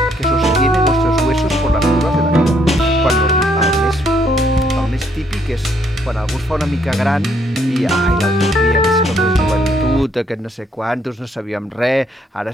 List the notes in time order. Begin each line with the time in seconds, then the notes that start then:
0.10 A1, ride
0.22 C2 E4, ride
0.42 A#3 E4 A4, snare
0.54 G#1 F#4, hi-hat pedal, ride
0.74 ride
0.85 A1 E4, ride
1.17 A#1 D#4, hi-hat pedal, ride
1.38 ride
1.49 G1 D4, snare, ride
1.70 kick
1.80 B1 F3 B3 E4, hi-hat pedal, ride
2.01 ride
2.13 E2, high tom
2.33 F3 B3 E4, high tom
2.44 D2, hi-hat pedal, mid tom
2.67 snare
2.77 C2 E4, kick, crash
3.09 D2 F#4, hi-hat pedal, ride
3.29 F#4, ride
3.40 E2 G4, ride
3.61 G4, snare
3.73 D2, hi-hat pedal, ride
3.93 ride
4.05 G1 E4, ride
4.27 C4
4.36 A#1, hi-hat pedal, ride
4.57 kick, ride
4.68 A1, ride
5.01 F1, hi-hat pedal, ride
5.33 G1, ride
5.65 A1, hi-hat pedal, ride
5.84 ride
5.97 A#1, ride
6.28 C2, hi-hat pedal, ride
6.39 A#1
6.50 G1
6.60 E2, ride
6.92 G2, hi-hat pedal, ride
7.24 A#2, ride
7.56 C3, hi-hat pedal, ride
7.76 ride
7.88 F2 F4, snare, ride
8.08 kick
8.19 G2, hi-hat pedal, ride
8.23 G4
8.40 snare, ride
8.51 D2, ride
8.55 A4
8.75 A4
8.83 F2, hi-hat pedal, ride
9.04 snare
9.15 F#2 F#4, ride
9.35 D#4, kick, ride
9.46 B1, hi-hat pedal
9.66 ride
9.78 A1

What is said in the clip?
que sostiene nuestros huesos por las curvas de la vida. Quan norm, el més el més típic és quan algú es fa una mica gran i, ai, l'utopia, aquestes coses de joventut, aquest no sé quantos, no sabíem res, ara